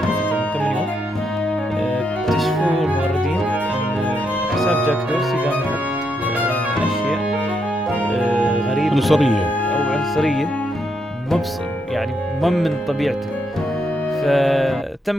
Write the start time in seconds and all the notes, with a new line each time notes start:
Already playing: G#3
0.00 G#2 C4 D#4 C5 C6, frame drum
0.31 A#4 A#5
0.57 D#4 G#4 G#5
0.73 F#4 F#5
0.87 F4 F5
1.15 D#4 D#5, frame drum
1.57 C#4 C#5
1.70 D#4, frame drum
1.74 D#5
1.98 F4
2.13 F#4 F#5
2.24 D#3 A#3 D#4 F#4 A#4
2.28 D#3 A#5, frame drum
2.42 F#4 F#5
2.56 G#4 G#5
2.71 F#4 F#5
2.84 F#2 G#4 G#5
2.99 F4 F5
3.13 F#4 F#5
3.25 A#4
3.31 A#5
3.35 G#2 C4 D#4 G#4
3.39 G#2 D#4 G#4, frame drum
3.44 G#5
3.53 A#4
3.60 A#5
3.68 C5
3.74 C6
3.81 A#4
3.89 A#5
3.94 D#4 G#4, frame drum
4.00 G#5
4.09 A#4
4.15 A#5
4.22 C5
4.28 C6
4.48 A#2 A#3 F#4 C#5 D#5, frame drum
4.55 D#6
5.07 C3 F#4 C#5 C#6
5.22 A#4 A#5
5.35 C5 C6
5.50 D#5 D#6
5.60 C#3 G#3 C#4 F4 C#5
5.64 C#3 F4 C#6, frame drum
6.19 A#2 F4 C#5 C#6, frame drum
6.35 F5 F6
6.49 D#5 D#6
6.63 C#5 C#6
6.73 G#2 G#3 D#4 G#4 C5, frame drum
6.81 C6
7.18 G#4 G#5
7.33 A#4 A#5
7.48 F#4 F#5
7.62 G#4 G#5
7.86 G#2 C4 F4 G#4 A#5, frame drum
7.90 G#2 F4 A#4
8.19 G#4 G#5
8.46 frame drum
8.98 G#2 C4 D#4 G#4
9.03 G#2 C4 G#4 G#5, frame drum
9.60 F4
10.17 D#4, frame drum
10.46 C#4
10.74 D#4, frame drum
11.26 F2 C4 F4 G#4
11.30 F2 C4 G#4 C5, frame drum
11.58 A#4
11.87 F#2 C4 G#4 C5
12.15 C#5
12.41 G#2 C4 D#4 G#4 C5, frame drum
12.72 frame drum
13.00 frame drum
13.28 C#5, frame drum
13.53 A#3 F#4, frame drum
13.57 D#3 A#3 F#4 D#5
14.13 C4
14.44 D#5
14.67 C#3 C#4 F4 G#4, frame drum
14.71 C#3 C#4 F5